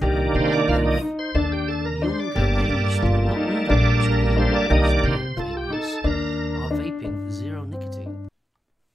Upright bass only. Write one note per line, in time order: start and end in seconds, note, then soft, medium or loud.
0.01 0.27 C2 medium
0.35 0.60 C3 medium
0.68 0.93 C2 medium
1.35 2.11 D#2 medium
2.36 2.61 G1 loud
3.02 3.28 G1 medium
3.69 4.45 A#1 medium
4.70 4.95 C2 loud
5.03 5.29 C3 loud
5.37 5.62 C2 medium
6.04 6.80 D#2 medium
7.05 8.29 G2 medium